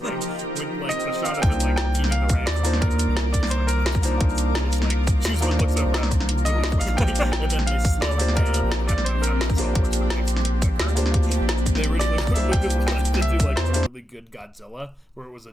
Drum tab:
HH |----------------|x-x-x-x-x-x-x-o-|x-x-x-x-x-x-x-o-|x-x-x-x-x-x-x-o-|
SH |--x-x-x---xx--xx|-xx---x---x--xx-|-xx---x---x--xx-|-xx---x---x--xx-|
SD |----------------|----o--o----o--o|----o--o----o---|----o--o----o--o|
BD |----------------|o---------o-----|o-----o------o--|o---------o-----|

HH |x-x-x-x-x-x-x-o-|x-x-x-x-x-x-x-o-|x-x-x-x-x-x-x-o-|x-x-x-x-x-x-x-o-|
SH |-xx---x--xx--xx-|-xx---x---x--xx-|-xx---x---x--xx-|-xx---x---x--xx-|
SD |----oo-o----o---|----o--o----o--o|----o--o----o---|----o--o----o--o|
BD |o-----o------o--|o---------o-----|o-----o------o--|o---------o-----|

HH |x-x-x-x-x-x-x-o-|x-x-x-x-x-x-x-o-|
SH |-xx--xx---x--xx-|-xx---x---x--xx-|
SD |----o--o--o-o---|----o--o----o--o|
BD |o-----o------o--|o---------o-----|